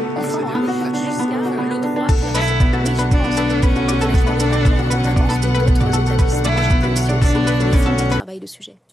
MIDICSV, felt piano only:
0, 0, Header, 1, 2, 480
1, 0, Start_track
1, 0, Tempo, 512821
1, 37, Time_signature, 4, 2, 24, 8
1, 7676, End_track
2, 0, Start_track
2, 0, Title_t, "Felt piano"
2, 0, Program_c, 0, 0
2, 0, Control_c, 0, 64, 127
2, 0, Note_on_c, 0, 57, 98
2, 0, Note_on_c, 0, 59, 102
2, 0, Note_on_c, 0, 62, 77
2, 0, Note_on_c, 0, 66, 68
2, 0, Note_on_c, 0, 69, 75
2, 0, Note_on_c, 0, 71, 71
2, 32, Note_off_c, 0, 57, 0
2, 32, Note_on_c, 0, 57, 83
2, 148, Note_off_c, 0, 57, 0
2, 152, Note_off_c, 0, 62, 0
2, 152, Note_on_c, 0, 62, 77
2, 268, Note_off_c, 0, 62, 0
2, 273, Note_off_c, 0, 69, 0
2, 273, Note_on_c, 0, 69, 73
2, 380, Note_off_c, 0, 69, 0
2, 394, Note_on_c, 0, 69, 81
2, 509, Note_off_c, 0, 69, 0
2, 513, Note_off_c, 0, 59, 0
2, 513, Note_on_c, 0, 59, 103
2, 583, Note_off_c, 0, 59, 0
2, 634, Note_off_c, 0, 66, 0
2, 634, Note_on_c, 0, 66, 102
2, 743, Note_off_c, 0, 66, 0
2, 757, Note_on_c, 0, 66, 77
2, 870, Note_off_c, 0, 66, 0
2, 876, Note_on_c, 0, 62, 78
2, 945, Note_off_c, 0, 62, 0
2, 999, Note_on_c, 0, 62, 84
2, 1111, Note_off_c, 0, 62, 0
2, 1116, Note_on_c, 0, 59, 102
2, 1230, Note_off_c, 0, 59, 0
2, 1237, Note_on_c, 0, 69, 71
2, 1351, Note_off_c, 0, 69, 0
2, 1358, Note_on_c, 0, 66, 73
2, 1426, Note_off_c, 0, 66, 0
2, 1478, Note_on_c, 0, 59, 87
2, 1591, Note_off_c, 0, 59, 0
2, 1598, Note_off_c, 0, 71, 0
2, 1598, Note_on_c, 0, 71, 69
2, 1711, Note_off_c, 0, 71, 0
2, 1716, Note_on_c, 0, 62, 75
2, 1822, Note_off_c, 0, 62, 0
2, 1836, Note_on_c, 0, 62, 99
2, 1950, Note_off_c, 0, 62, 0
2, 1957, Note_on_c, 0, 57, 80
2, 1966, Control_c, 0, 64, 0
2, 2071, Note_off_c, 0, 57, 0
2, 2078, Note_on_c, 0, 62, 76
2, 2120, Control_c, 0, 64, 127
2, 2191, Note_off_c, 0, 62, 0
2, 2198, Note_on_c, 0, 69, 68
2, 2304, Note_off_c, 0, 69, 0
2, 2318, Note_on_c, 0, 69, 77
2, 2431, Note_off_c, 0, 69, 0
2, 2435, Note_on_c, 0, 59, 101
2, 2504, Note_off_c, 0, 59, 0
2, 2553, Note_on_c, 0, 66, 97
2, 2660, Note_off_c, 0, 66, 0
2, 2674, Note_on_c, 0, 66, 78
2, 2789, Note_off_c, 0, 66, 0
2, 2795, Note_on_c, 0, 62, 77
2, 2864, Note_off_c, 0, 62, 0
2, 2915, Note_on_c, 0, 62, 81
2, 3029, Note_off_c, 0, 62, 0
2, 3034, Note_on_c, 0, 59, 98
2, 3149, Note_off_c, 0, 59, 0
2, 3156, Note_on_c, 0, 71, 76
2, 3224, Note_off_c, 0, 71, 0
2, 3276, Note_on_c, 0, 57, 99
2, 3390, Note_off_c, 0, 57, 0
2, 3396, Note_on_c, 0, 59, 102
2, 3464, Note_off_c, 0, 59, 0
2, 3517, Note_on_c, 0, 66, 99
2, 3623, Note_off_c, 0, 66, 0
2, 3637, Note_on_c, 0, 66, 73
2, 3751, Note_off_c, 0, 66, 0
2, 3758, Note_on_c, 0, 57, 96
2, 3864, Note_off_c, 0, 57, 0
2, 3878, Note_on_c, 0, 57, 83
2, 3991, Note_off_c, 0, 57, 0
2, 4000, Note_on_c, 0, 62, 73
2, 4112, Note_off_c, 0, 62, 0
2, 4121, Note_on_c, 0, 69, 74
2, 4224, Note_off_c, 0, 69, 0
2, 4238, Note_on_c, 0, 69, 76
2, 4351, Note_off_c, 0, 69, 0
2, 4359, Note_on_c, 0, 59, 103
2, 4426, Note_off_c, 0, 59, 0
2, 4481, Note_on_c, 0, 66, 101
2, 4586, Note_off_c, 0, 66, 0
2, 4600, Note_on_c, 0, 66, 78
2, 4712, Note_off_c, 0, 66, 0
2, 4721, Note_on_c, 0, 62, 79
2, 4787, Note_off_c, 0, 62, 0
2, 4839, Note_on_c, 0, 62, 75
2, 4952, Note_off_c, 0, 62, 0
2, 4958, Note_on_c, 0, 59, 101
2, 5071, Note_off_c, 0, 59, 0
2, 5082, Note_on_c, 0, 71, 71
2, 5147, Note_off_c, 0, 71, 0
2, 5202, Note_on_c, 0, 57, 96
2, 5313, Note_off_c, 0, 57, 0
2, 5320, Note_on_c, 0, 59, 99
2, 5387, Note_off_c, 0, 59, 0
2, 5441, Note_on_c, 0, 66, 92
2, 5544, Note_off_c, 0, 66, 0
2, 5558, Note_on_c, 0, 66, 75
2, 5671, Note_off_c, 0, 66, 0
2, 5675, Note_on_c, 0, 57, 99
2, 5782, Note_off_c, 0, 57, 0
2, 5796, Note_on_c, 0, 57, 81
2, 5910, Note_off_c, 0, 57, 0
2, 5917, Note_on_c, 0, 62, 73
2, 6031, Note_off_c, 0, 62, 0
2, 6036, Note_on_c, 0, 69, 74
2, 6143, Note_off_c, 0, 69, 0
2, 6157, Note_on_c, 0, 69, 72
2, 6271, Note_off_c, 0, 69, 0
2, 6277, Note_on_c, 0, 59, 101
2, 6345, Note_off_c, 0, 59, 0
2, 6395, Note_on_c, 0, 66, 91
2, 6503, Note_off_c, 0, 66, 0
2, 6517, Note_on_c, 0, 66, 77
2, 6631, Note_off_c, 0, 66, 0
2, 6636, Note_on_c, 0, 62, 81
2, 6705, Note_off_c, 0, 62, 0
2, 6760, Note_on_c, 0, 62, 84
2, 6872, Note_off_c, 0, 62, 0
2, 6879, Note_on_c, 0, 59, 100
2, 6992, Note_off_c, 0, 59, 0
2, 7000, Note_on_c, 0, 71, 76
2, 7067, Note_off_c, 0, 71, 0
2, 7120, Note_on_c, 0, 57, 101
2, 7232, Note_off_c, 0, 57, 0
2, 7241, Note_on_c, 0, 59, 97
2, 7307, Note_off_c, 0, 59, 0
2, 7360, Note_on_c, 0, 66, 92
2, 7467, Note_off_c, 0, 66, 0
2, 7481, Note_on_c, 0, 66, 78
2, 7593, Note_off_c, 0, 66, 0
2, 7600, Note_on_c, 0, 57, 104
2, 7676, Note_off_c, 0, 57, 0
2, 7676, End_track
0, 0, End_of_file